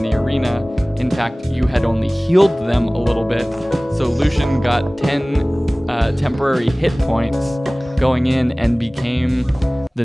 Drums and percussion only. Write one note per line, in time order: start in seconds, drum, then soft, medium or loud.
0.12 kick loud
0.12 closed hi-hat medium
0.45 closed hi-hat medium
0.45 muted conga soft
0.78 kick medium
0.78 closed hi-hat medium
0.78 muted conga soft
0.97 closed hi-hat medium
1.10 snare loud
1.10 closed hi-hat medium
1.10 high conga medium
1.43 closed hi-hat medium
1.63 kick medium
1.63 high conga medium
1.76 kick loud
1.76 closed hi-hat medium
1.76 muted conga medium
2.09 closed hi-hat medium
2.41 snare loud
2.41 closed hi-hat medium
2.41 high conga medium
2.74 kick medium
2.74 closed hi-hat medium
3.07 kick medium
3.07 closed hi-hat medium
3.07 muted conga soft
3.39 closed hi-hat medium
3.39 muted conga soft
3.60 snare soft
3.72 snare loud
3.72 closed hi-hat medium
3.72 high conga medium
4.05 closed hi-hat medium
4.24 kick medium
4.24 snare soft
4.24 high conga medium
4.38 kick loud
4.38 closed hi-hat medium
4.38 muted conga medium
4.71 closed hi-hat medium
4.71 muted conga soft
5.04 snare loud
5.04 closed hi-hat medium
5.04 high conga medium
5.35 kick medium
5.35 closed hi-hat medium
5.68 kick medium
5.68 closed hi-hat medium
5.68 muted conga soft
6.01 kick medium
6.01 closed hi-hat medium
6.01 muted conga soft
6.21 snare soft
6.34 high conga medium
6.54 snare medium
6.68 snare loud
6.86 snare medium
6.86 high conga medium
6.99 kick medium
6.99 closed hi-hat medium
6.99 muted conga soft
7.33 closed hi-hat medium
7.33 muted conga soft
7.66 cross-stick medium
7.66 closed hi-hat medium
7.66 high conga medium
7.97 kick medium
7.97 closed hi-hat medium
8.31 closed hi-hat medium
8.31 muted conga soft
8.64 kick medium
8.64 closed hi-hat medium
8.64 muted conga soft
8.97 cross-stick loud
8.97 closed hi-hat medium
8.97 high conga medium
9.29 open hi-hat medium
9.49 kick medium
9.49 cross-stick soft
9.49 high conga medium
9.62 kick loud
9.62 closed hi-hat medium
9.62 muted conga soft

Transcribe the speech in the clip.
the arena. In fact, you had only healed them a little bit. So Lucian got 10 uh, temporary hit points going in and became the